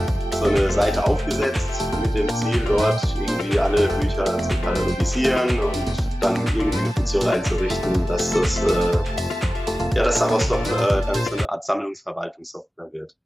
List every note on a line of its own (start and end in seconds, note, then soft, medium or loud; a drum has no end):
0.00 0.29 A3 loud
0.00 0.23 F4 loud
0.00 0.30 F4 medium
0.00 0.23 G4 medium
0.00 0.30 G4 medium
0.00 0.23 A4 medium
0.00 0.30 D5 loud
0.00 0.23 E5 medium
0.00 0.30 E5 medium
0.00 5.99 G5 medium
0.08 0.17 F2 loud
0.08 kick loud
0.08 closed hi-hat medium
0.08 tambourine medium
0.08 tambourine soft
0.21 closed hi-hat soft
0.21 tambourine soft
0.32 0.59 F1 medium
0.32 0.67 A3 medium
0.32 0.67 F4 medium
0.32 0.67 G4 medium
0.32 0.67 C5 loud
0.32 0.67 E5 medium
0.32 muted clean electric guitar stroke loud
0.32 open hi-hat loud
0.32 tambourine medium
0.44 0.94 A4 loud
0.44 finger snap medium
0.44 muted clean electric guitar stroke soft
0.44 closed hi-hat soft
0.44 tambourine soft
0.44 high conga loud
0.56 0.83 F2 medium
0.56 muted clean electric guitar stroke soft
0.56 kick loud
0.56 clap loud
0.56 closed hi-hat medium
0.56 tambourine medium
0.56 tambourine soft
0.69 0.78 A3 medium
0.69 0.79 E4 medium
0.69 0.88 F4 medium
0.69 0.79 F4 medium
0.69 0.88 G4 medium
0.69 0.79 G4 medium
0.69 0.88 A4 medium
0.69 0.79 C5 medium
0.69 0.88 E5 medium
0.69 closed hi-hat soft
0.69 tambourine soft
0.81 1.00 F1 loud
0.81 open hi-hat loud
0.81 tambourine medium
0.94 closed hi-hat soft
0.94 tambourine soft
1.05 1.16 F2 loud
1.05 1.40 A3 medium
1.05 1.40 F4 medium
1.05 1.41 G4 medium
1.05 1.41 C5 loud
1.05 1.40 E5 medium
1.05 muted clean electric guitar stroke soft
1.05 kick loud
1.05 closed hi-hat medium
1.05 tambourine soft
1.18 1.28 F1 soft
1.18 clap soft
1.18 closed hi-hat soft
1.18 tambourine soft
1.31 1.40 F1 medium
1.31 open hi-hat loud
1.31 tambourine loud
1.31 tambourine medium
1.43 1.55 F4 loud
1.43 1.55 G4 loud
1.43 1.55 A4 loud
1.43 1.55 E5 loud
1.43 closed hi-hat soft
1.43 tambourine soft
1.43 high conga medium
1.55 1.65 F2 loud
1.55 1.65 A3 loud
1.55 1.65 E4 medium
1.55 1.65 F4 medium
1.55 1.65 G4 medium
1.55 1.65 C5 loud
1.55 2.01 A5 medium
1.55 kick loud
1.55 clap loud
1.55 closed hi-hat medium
1.55 tambourine soft
1.67 1.98 F4 medium
1.67 1.99 G4 medium
1.67 1.99 A4 medium
1.67 1.99 E5 medium
1.67 closed hi-hat soft
1.67 tambourine soft
1.79 1.90 F1 loud
1.79 1.89 A3 medium
1.79 1.89 E4 medium
1.79 1.90 F4 medium
1.79 1.90 G4 medium
1.79 1.90 A4 loud
1.79 open hi-hat loud
1.79 tambourine medium
1.92 2.02 F1 medium
1.92 2.26 A#3 loud
1.92 2.26 D4 medium
1.92 2.26 F4 medium
1.92 2.26 A4 medium
1.92 2.26 F5 loud
1.92 closed hi-hat soft
1.92 tambourine soft
1.92 high conga loud
2.05 2.14 A#1 loud
2.05 kick loud
2.05 closed hi-hat medium
2.05 tambourine soft
2.17 closed hi-hat soft
2.17 tambourine soft
2.17 high conga medium
2.29 2.55 A#2 medium
2.29 2.63 A#3 medium
2.29 2.63 D4 medium
2.29 2.63 F4 medium
2.29 2.64 D5 loud
2.29 2.64 A5 medium
2.29 muted clean electric guitar stroke loud
2.29 open hi-hat loud
2.29 tambourine medium
2.41 finger snap medium
2.41 muted clean electric guitar stroke soft
2.41 closed hi-hat soft
2.41 tambourine soft
2.41 high conga loud
2.53 2.80 A#1 medium
2.53 muted clean electric guitar stroke soft
2.53 kick loud
2.53 clap loud
2.53 closed hi-hat medium
2.53 tambourine soft
2.53 tambourine medium
2.66 2.75 A#3 medium
2.66 2.75 D4 medium
2.66 2.84 F4 medium
2.66 2.76 F4 medium
2.66 2.85 A4 medium
2.66 2.76 A4 medium
2.66 2.85 A#4 medium
2.66 2.76 D5 medium
2.66 2.85 D5 medium
2.66 closed hi-hat soft
2.66 tambourine soft
2.78 2.97 A#2 loud
2.78 2.92 C5 medium
2.78 open hi-hat loud
2.78 tambourine medium
2.78 low conga medium
2.91 closed hi-hat soft
2.91 tambourine soft
3.02 3.13 A#1 medium
3.02 3.37 A#3 medium
3.02 3.37 D4 medium
3.02 3.37 F4 medium
3.02 3.38 D5 loud
3.02 3.37 A5 medium
3.02 muted clean electric guitar stroke soft
3.02 kick loud
3.02 closed hi-hat medium
3.02 tambourine medium
3.15 closed hi-hat soft
3.15 tambourine soft
3.27 3.37 A#2 medium
3.27 3.41 C5 medium
3.27 open hi-hat loud
3.27 tambourine medium
3.39 3.50 A#1 soft
3.39 3.52 F4 loud
3.39 3.52 A4 loud
3.39 3.52 A#4 loud
3.39 3.52 D5 loud
3.39 closed hi-hat soft
3.39 tambourine soft
3.52 3.62 A#1 loud
3.52 3.62 A#3 medium
3.52 3.62 D4 medium
3.52 3.62 F4 medium
3.52 3.62 A4 medium
3.52 3.62 D5 loud
3.52 kick loud
3.52 clap loud
3.52 closed hi-hat medium
3.52 tambourine medium
3.52 tambourine soft
3.64 3.75 F4 medium
3.64 3.76 A4 medium
3.64 3.77 A#4 medium
3.64 3.77 D5 medium
3.64 closed hi-hat soft
3.64 tambourine soft
3.76 3.86 F1 medium
3.76 3.86 A3 medium
3.76 3.87 E4 medium
3.76 4.16 F4 loud
3.76 3.87 F4 medium
3.76 4.16 G4 medium
3.76 3.87 G4 medium
3.76 4.17 A4 medium
3.76 3.87 A4 loud
3.76 4.17 E5 loud
3.76 open hi-hat loud
3.76 tambourine medium
3.76 low conga medium
3.89 3.99 F1 medium
3.89 4.23 A3 medium
3.89 4.23 F4 medium
3.89 4.23 G4 medium
3.89 4.23 D5 loud
3.89 4.23 E5 medium
3.89 closed hi-hat soft
3.89 tambourine soft
4.02 4.11 F2 loud
4.02 kick loud
4.02 closed hi-hat medium
4.02 tambourine soft
4.14 4.24 F1 soft
4.14 closed hi-hat soft
4.14 tambourine soft
4.25 4.52 F1 medium
4.25 4.60 A3 medium
4.25 4.60 F4 medium
4.25 4.60 G4 medium
4.25 4.61 C5 loud
4.25 4.60 E5 medium
4.25 muted clean electric guitar stroke loud
4.25 open hi-hat loud
4.25 tambourine medium
4.38 finger snap medium
4.38 muted clean electric guitar stroke soft
4.38 closed hi-hat soft
4.38 tambourine soft
4.38 high conga loud
4.50 4.77 F2 medium
4.50 muted clean electric guitar stroke soft
4.50 kick loud
4.50 clap loud
4.50 closed hi-hat medium
4.50 tambourine soft
4.63 4.72 A3 medium
4.63 4.72 E4 medium
4.63 4.81 F4 medium
4.63 4.72 F4 medium
4.63 4.81 G4 medium
4.63 4.72 G4 medium
4.63 4.82 A4 medium
4.63 5.00 C5 medium
4.63 4.72 C5 medium
4.63 4.82 E5 medium
4.63 closed hi-hat soft
4.63 tambourine soft
4.75 4.94 F1 loud
4.75 open hi-hat loud
4.75 tambourine medium
4.75 low conga medium
4.88 closed hi-hat soft
4.88 tambourine soft
4.99 5.09 F2 loud
4.99 5.22 A3 medium
4.99 5.22 E4 medium
4.99 5.22 F4 medium
4.99 5.22 G4 medium
4.99 5.22 C5 loud
4.99 muted clean electric guitar stroke soft
4.99 kick loud
4.99 closed hi-hat medium
4.99 tambourine medium
4.99 tambourine soft
5.12 5.22 F1 soft
5.12 clap soft
5.12 closed hi-hat soft
5.12 tambourine soft
5.24 5.34 F1 loud
5.24 5.34 A3 medium
5.24 5.34 E4 medium
5.24 5.34 F4 medium
5.24 5.34 G4 medium
5.24 5.34 C5 loud
5.24 open hi-hat loud
5.24 tambourine medium
5.37 5.47 F2 soft
5.37 5.49 F4 loud
5.37 5.49 G4 loud
5.37 5.49 A4 loud
5.37 5.49 E5 loud
5.37 closed hi-hat soft
5.37 tambourine soft
5.37 high conga medium
5.49 5.59 F2 loud
5.49 kick loud
5.49 clap loud
5.49 closed hi-hat medium
5.49 tambourine medium
5.61 5.71 A3 loud
5.61 5.71 E4 medium
5.61 5.92 F4 medium
5.61 5.71 F4 medium
5.61 5.92 G4 medium
5.61 5.71 G4 medium
5.61 5.92 A4 medium
5.61 5.71 D5 loud
5.61 5.92 E5 loud
5.61 closed hi-hat soft
5.61 tambourine soft
5.74 5.83 F1 medium
5.74 open hi-hat loud
5.74 tambourine medium
5.86 5.95 F1 medium
5.86 closed hi-hat soft
5.86 tambourine soft
5.86 high conga loud
5.98 6.08 A#1 loud
5.98 11.45 A5 medium
5.98 kick loud
5.98 closed hi-hat medium
5.98 tambourine medium
5.98 tambourine soft
6.10 closed hi-hat soft
6.10 tambourine soft
6.10 high conga medium
6.22 6.49 A#2 medium
6.22 6.57 A#3 medium
6.22 6.57 D4 medium
6.22 6.57 F4 medium
6.22 6.57 D5 loud
6.22 6.57 A5 medium
6.22 muted clean electric guitar stroke loud
6.22 open hi-hat loud
6.22 tambourine medium
6.35 finger snap medium
6.35 muted clean electric guitar stroke soft
6.35 closed hi-hat soft
6.35 tambourine soft
6.35 high conga loud
6.47 6.74 A#1 medium
6.47 muted clean electric guitar stroke soft
6.47 kick loud
6.47 clap loud
6.47 closed hi-hat medium
6.47 tambourine medium
6.47 tambourine soft
6.59 6.69 A#3 medium
6.59 6.69 D4 medium
6.59 6.78 F4 loud
6.59 6.69 F4 medium
6.59 6.78 A4 medium
6.59 6.69 A4 medium
6.59 6.78 A#4 medium
6.59 6.69 D5 medium
6.59 6.79 D5 medium
6.59 closed hi-hat soft
6.59 tambourine soft
6.72 6.91 A#2 loud
6.72 6.86 C5 medium
6.72 open hi-hat loud
6.72 tambourine medium
6.72 low conga medium
6.85 closed hi-hat soft
6.85 tambourine soft
6.96 7.06 A#1 loud
6.96 7.31 A#3 medium
6.96 7.31 D4 medium
6.96 7.31 F4 medium
6.96 7.31 D5 medium
6.96 7.31 A5 medium
6.96 muted clean electric guitar stroke soft
6.96 kick loud
6.96 closed hi-hat medium
6.96 tambourine soft
7.09 closed hi-hat soft
7.09 tambourine soft
7.21 7.31 A#2 medium
7.21 open hi-hat loud
7.21 tambourine medium
7.33 7.43 A#1 soft
7.33 7.45 F4 loud
7.33 7.45 A4 medium
7.33 7.46 A#4 loud
7.33 7.46 D5 loud
7.33 closed hi-hat soft
7.33 tambourine soft
7.45 7.55 A#1 loud
7.45 7.55 A#3 medium
7.45 7.55 D4 medium
7.45 7.55 F4 medium
7.45 7.55 A4 medium
7.45 7.56 D5 loud
7.45 kick loud
7.45 clap loud
7.45 closed hi-hat medium
7.45 tambourine medium
7.58 7.68 F4 medium
7.58 7.69 A4 medium
7.58 7.70 A#4 medium
7.58 7.70 D5 medium
7.58 closed hi-hat soft
7.58 tambourine soft
7.70 7.80 F1 loud
7.70 7.80 A3 medium
7.70 7.80 E4 medium
7.70 8.10 F4 medium
7.70 7.80 F4 medium
7.70 8.10 G4 medium
7.70 7.80 G4 medium
7.70 8.10 A4 medium
7.70 7.80 A4 loud
7.70 8.10 E5 loud
7.70 open hi-hat loud
7.70 tambourine medium
7.70 low conga medium
7.83 7.92 F1 medium
7.83 8.17 A3 medium
7.83 8.17 F4 medium
7.83 8.17 G4 medium
7.83 8.17 D5 loud
7.83 8.17 E5 medium
7.83 closed hi-hat soft
7.83 tambourine soft
7.94 8.04 F2 loud
7.94 kick loud
7.94 closed hi-hat medium
7.94 tambourine medium
7.94 tambourine soft
8.07 closed hi-hat soft
8.07 tambourine soft
8.19 8.46 F1 medium
8.19 8.54 A3 medium
8.19 8.54 F4 medium
8.19 8.54 G4 medium
8.19 8.54 C5 loud
8.19 8.54 E5 medium
8.19 muted clean electric guitar stroke loud
8.19 open hi-hat loud
8.19 tambourine loud
8.19 tambourine medium
8.31 8.81 A4 loud
8.31 finger snap medium
8.31 muted clean electric guitar stroke soft
8.31 closed hi-hat soft
8.31 tambourine soft
8.31 high conga medium
8.43 8.70 F2 medium
8.43 muted clean electric guitar stroke soft
8.43 kick loud
8.43 clap loud
8.43 closed hi-hat medium
8.43 tambourine medium
8.43 tambourine soft
8.56 8.66 A3 medium
8.56 8.66 E4 medium
8.56 8.75 F4 medium
8.56 8.66 F4 medium
8.56 8.75 G4 medium
8.56 8.66 G4 medium
8.56 8.75 A4 medium
8.56 8.66 C5 medium
8.56 8.75 E5 loud
8.56 closed hi-hat soft
8.56 tambourine soft
8.69 8.87 F1 loud
8.69 open hi-hat loud
8.69 tambourine medium
8.81 closed hi-hat soft
8.81 tambourine soft
8.92 9.03 F2 medium
8.92 9.27 A3 medium
8.92 9.28 F4 medium
8.92 9.28 G4 medium
8.92 9.28 C5 loud
8.92 9.27 E5 medium
8.92 muted clean electric guitar stroke soft
8.92 kick loud
8.92 closed hi-hat medium
8.92 tambourine medium
8.92 tambourine soft
9.05 9.15 F1 soft
9.05 clap soft
9.05 closed hi-hat soft
9.05 tambourine soft
9.17 9.27 F1 loud
9.17 9.30 E5 medium
9.17 open hi-hat loud
9.17 tambourine medium
9.30 9.42 F4 loud
9.30 9.42 G4 medium
9.30 9.42 A4 loud
9.30 9.43 E5 loud
9.30 closed hi-hat soft
9.30 tambourine soft
9.30 high conga medium
9.42 9.52 F2 loud
9.42 9.52 A3 medium
9.42 9.52 E4 medium
9.42 9.52 F4 medium
9.42 9.52 G4 medium
9.42 9.52 C5 loud
9.42 kick loud
9.42 clap loud
9.42 closed hi-hat medium
9.42 tambourine medium
9.42 tambourine soft
9.54 9.85 F4 loud
9.54 9.86 G4 medium
9.54 9.86 A4 medium
9.54 9.86 E5 loud
9.54 closed hi-hat soft
9.54 tambourine soft
9.67 9.77 F1 loud
9.67 9.77 A3 medium
9.67 9.77 E4 medium
9.67 9.77 F4 medium
9.67 9.77 G4 medium
9.67 9.77 A4 loud
9.67 open hi-hat loud
9.67 tambourine medium
9.79 9.89 F1 medium
9.79 10.13 A#3 loud
9.79 10.13 D4 medium
9.79 10.13 F4 medium
9.79 10.14 A4 medium
9.79 10.14 F5 loud
9.79 closed hi-hat soft
9.79 tambourine soft
9.79 high conga medium
9.91 kick loud
9.91 closed hi-hat medium
9.91 tambourine medium
9.91 tambourine soft
10.03 closed hi-hat soft
10.03 tambourine soft
10.03 high conga medium
10.15 10.42 A#2 medium
10.15 10.50 A#3 medium
10.15 10.50 D4 medium
10.15 10.50 F4 medium
10.15 10.51 D5 loud
10.15 10.51 A5 medium
10.15 muted clean electric guitar stroke loud
10.15 open hi-hat loud
10.15 tambourine loud
10.15 tambourine medium
10.28 finger snap medium
10.28 muted clean electric guitar stroke soft
10.28 closed hi-hat soft
10.28 tambourine soft
10.28 high conga medium
10.40 10.67 A#1 medium
10.40 muted clean electric guitar stroke soft
10.40 kick loud
10.40 clap loud
10.40 closed hi-hat medium
10.40 tambourine medium
10.52 10.62 A#3 medium
10.52 10.62 D4 medium
10.52 10.71 F4 medium
10.52 10.62 F4 medium
10.52 10.71 A4 medium
10.52 10.62 A4 medium
10.52 10.72 A#4 medium
10.52 10.63 D5 medium
10.52 10.72 D5 loud
10.52 closed hi-hat soft
10.52 tambourine soft
10.65 10.84 A#2 loud
10.65 10.79 C5 medium
10.65 open hi-hat loud
10.65 tambourine medium
10.65 low conga medium
10.78 closed hi-hat soft
10.78 tambourine soft
10.89 10.99 A#1 loud
10.89 11.24 A#3 medium
10.89 11.24 D4 medium
10.89 11.24 F4 medium
10.89 11.24 D5 medium
10.89 11.24 A5 medium
10.89 muted clean electric guitar stroke soft
10.89 kick loud
10.89 closed hi-hat medium
10.89 tambourine medium
10.89 tambourine soft
11.03 closed hi-hat soft
11.03 tambourine soft
11.14 11.24 A#2 medium
11.14 11.28 C5 medium
11.14 open hi-hat loud
11.14 tambourine loud
11.14 tambourine medium
11.26 11.37 A#1 soft
11.26 11.39 F4 loud
11.26 11.39 A4 loud
11.26 11.39 A#4 loud
11.26 11.39 D5 loud
11.26 closed hi-hat soft
11.26 tambourine soft
11.38 11.45 A#1 loud
11.38 11.45 A#3 medium
11.38 11.45 D4 medium
11.38 11.45 F4 medium
11.38 11.45 A4 medium
11.38 11.45 D5 loud
11.38 kick loud
11.38 clap loud
11.38 closed hi-hat medium
11.38 tambourine medium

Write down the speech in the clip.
so eine Seite aufgesetzt mit dem Ziel, dort irgendwie alle Bücher zu katalogisieren und dann irgendwie eine Funktion einzurichten, dass das äh, ja, dass daraus doch äh, dann so eine Art Sammlungsverwaltungssoftware wird.